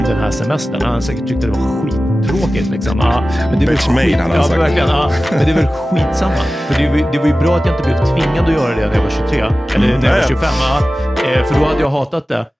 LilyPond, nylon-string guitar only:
\new Staff \with { instrumentName = "Nylon-string guitar" } { \time 4/4 \key d \minor \tempo 4 = 81 r1 | r4. <c' e'>16 <d' f'>16 <e' g'>16 <f' a'>4. r16 | r1 | r2. <f' a'>8 <e' g'>16 <d' f'>16 | }